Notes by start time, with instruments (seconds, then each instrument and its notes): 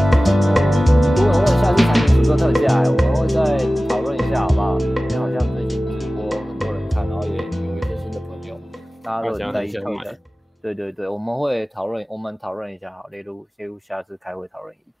Already playing: fingered electric bass G1, clean electric guitar G2 F3 B3, tonewheel organ D4 F4 A4 B4, soft synth lead E5
0.00 clean electric guitar D4
0.12 clean electric guitar B3 D4, kick, cross-stick, shaker
0.16 clean electric guitar F3
0.25 fingered electric bass G2, clean electric guitar G2 F3 B3 D4, soft synth lead D5, closed hi-hat, tambourine, shaker
0.41 clean electric guitar F3 B3 D4, shaker
0.56 fingered electric bass G1, cross-stick, closed hi-hat, shaker
0.72 clean electric guitar F3 B3 D4, shaker
0.86 fingered electric bass D2, soft synth lead B4, kick, closed hi-hat, shaker
1.03 clean electric guitar F3 B3 D4, shaker
1.16 fingered electric bass G1, clean electric guitar G2 F3 B3 D4, closed hi-hat, shaker
1.32 clean electric guitar F3 B3 D4, shaker
1.46 fingered electric bass B1, clean electric guitar G2 F3 B3 D4, closed hi-hat, tambourine, shaker
1.64 shaker
1.77 fingered electric bass A1, clean electric guitar G2 F3 B3 D4, snare, closed hi-hat, shaker
1.93 clean electric guitar F3 B3 D4, snare, shaker
2.08 fingered electric bass C2, clean electric guitar C3 G3 A3 E4, soft synth lead A4, kick, closed hi-hat, shaker
2.24 shaker
2.37 clean electric guitar C3 G3 A3 E4, closed hi-hat, shaker
2.55 cross-stick, shaker
2.67 fingered electric bass C3, clean electric guitar C3 G3 A3 E4, soft synth lead B4, closed hi-hat, shaker
2.85 shaker
2.97 fingered electric bass C2, clean electric guitar C3 G3 A3, soft synth lead C5, kick, cross-stick, closed hi-hat, shaker
3.02 clean electric guitar E4
3.14 clean electric guitar G3 A3 E4, shaker
3.27 soft synth lead G4, closed hi-hat, shaker
3.44 clean electric guitar G3 A3 E4, shaker
3.59 clean electric guitar C3 G3 A3 E4, closed hi-hat, shaker
3.76 clean electric guitar G3 A3 E4, shaker
3.89 clean electric guitar C3 G3 A3 E4, cross-stick, closed hi-hat, shaker
4.06 shaker
4.18 fingered electric bass B1, clean electric guitar G3 A3 E4, cross-stick, closed hi-hat, shaker
4.35 shaker
4.49 fingered electric bass C2, clean electric guitar C3 G3 A3 E4, soft synth lead A4, kick, closed hi-hat
4.79 clean electric guitar C3 G3 A3 E4, closed hi-hat
4.96 cross-stick
5.10 fingered electric bass C3, clean electric guitar C3 G3 A3 E4, soft synth lead B4, closed hi-hat
5.39 fingered electric bass C2, clean electric guitar C3 G3 A3 E4, soft synth lead A4, kick, closed hi-hat
5.57 clean electric guitar G3 A3 E4
5.70 soft synth lead A4, closed hi-hat
5.87 clean electric guitar G3 A3 E4
6.00 clean electric guitar C3 G3 A3 E4, closed hi-hat
6.16 clean electric guitar G3 A3 E4
6.31 clean electric guitar C3 G3 A3 E4, cross-stick, closed hi-hat
6.60 fingered electric bass G1, clean electric guitar C3 G3 A3 E4, cross-stick, closed hi-hat
6.91 fingered electric bass F1, clean electric guitar F2 E3 A3 C4, soft synth lead A4, kick, closed hi-hat
7.21 clean electric guitar F2 E3 A3 C4, closed hi-hat
7.39 cross-stick
7.51 clean electric guitar F2 E3 A3 C4, fingered electric bass F2, soft synth lead B4, closed hi-hat
7.81 fingered electric bass F1, clean electric guitar F2 E3 A3 C4, soft synth lead C5, kick, cross-stick, closed hi-hat
7.98 clean electric guitar E3 A3 C4
8.12 soft synth lead F4, closed hi-hat
8.29 clean electric guitar E3 A3 C4
8.43 clean electric guitar F2 E3 A3 C4, closed hi-hat
8.60 clean electric guitar E3 A3 C4
8.73 clean electric guitar F2 A3 C4, cross-stick, closed hi-hat
9.03 fingered electric bass G1, clean electric guitar F2 E3 A3 C4, cross-stick, closed hi-hat
9.33 fingered electric bass F1, clean electric guitar F2 E3 A3 C4, soft synth lead A4, kick, closed hi-hat
9.64 clean electric guitar F2 E3 A3 C4, closed hi-hat
9.82 cross-stick
9.94 clean electric guitar F2 E3 A3 C4, fingered electric bass F2, soft synth lead B4, closed hi-hat
10.23 fingered electric bass F1, clean electric guitar F2 E3 A3 C4, soft synth lead A4, kick, cross-stick, closed hi-hat
10.41 clean electric guitar E3 A3 C4
10.55 soft synth lead F4, closed hi-hat
10.71 clean electric guitar E3 A3 C4
10.85 clean electric guitar F2 E3 A3 C4, closed hi-hat
11.02 clean electric guitar E3 A3 C4
11.16 clean electric guitar F2 E3 A3 C4, closed hi-hat
11.45 fingered electric bass G1, clean electric guitar F2 E3 A3 C4, snare, closed hi-hat
11.64 snare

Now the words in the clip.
然后很多人问下次产品什么时候特价，欸，我们会再讨论一下，好不好？因为好像最近直播很多人看，然后也有一些新的朋友，大家都在一起的。对对对，我们会讨论，我们讨论一下，好，例如例如下次开会讨论一下。